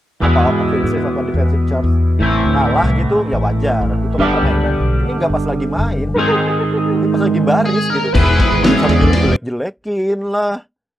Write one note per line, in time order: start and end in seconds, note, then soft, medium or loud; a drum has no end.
0.20 2.18 E2 medium
0.20 0.45 E2 medium
0.20 2.18 B2 medium
0.20 2.18 E3 medium
0.20 2.19 G#3 medium
0.20 2.19 B3 medium
0.20 2.19 E4 medium
0.46 0.80 G#2 medium
0.84 1.06 G#2 medium
1.34 1.79 E2 medium
1.84 2.17 E2 medium
2.19 2.43 A1 medium
2.19 4.16 A2 medium
2.19 4.17 E3 medium
2.19 4.17 A3 medium
2.19 4.18 C4 medium
2.19 4.18 E4 medium
2.45 2.79 D2 medium
2.83 3.05 C2 medium
3.33 3.78 A1 medium
3.81 4.15 A1 medium
4.18 4.41 G1 medium
4.18 6.15 G2 medium
4.18 6.16 D3 medium
4.18 6.16 G3 medium
4.18 6.16 B3 medium
4.18 6.17 D4 medium
4.18 6.17 G4 medium
4.43 4.77 C#2 medium
4.80 5.03 B1 medium
5.30 5.75 G1 medium
5.79 6.13 F#1 medium
6.16 8.13 G#2 medium
6.16 8.14 D#3 medium
6.16 8.14 G#3 medium
6.16 8.14 C4 medium
6.16 8.14 D#4 medium
6.16 8.15 G#4 medium
7.65 7.88 G#4 medium
7.90 8.13 A#4 medium
8.14 8.37 E1 loud
8.14 8.62 E2 medium
8.14 8.63 E3 medium
8.14 8.41 G#3 medium
8.14 8.40 B3 medium
8.14 8.40 E4 loud
8.14 8.38 G#4 medium
8.14 8.64 B4 medium
8.14 kick loud
8.14 crash medium
8.39 8.64 G#3 soft
8.39 8.64 B3 medium
8.39 8.65 E4 medium
8.39 8.65 G#4 medium
8.39 kick medium
8.39 ride medium
8.52 8.74 G#1 medium
8.63 9.13 E2 medium
8.63 9.36 E3 medium
8.63 8.91 G#3 medium
8.63 8.90 B3 medium
8.63 8.90 E4 medium
8.63 8.88 G#4 medium
8.63 8.90 C#5 medium
8.63 snare loud
8.63 ride medium
8.89 9.23 E2 medium
8.89 9.36 G#3 medium
8.89 9.36 B3 medium
8.89 9.36 E4 medium
8.89 9.36 G#4 medium
8.89 9.36 D5 medium
8.89 ride medium
9.01 kick medium
9.13 ride medium
9.26 9.36 E1 medium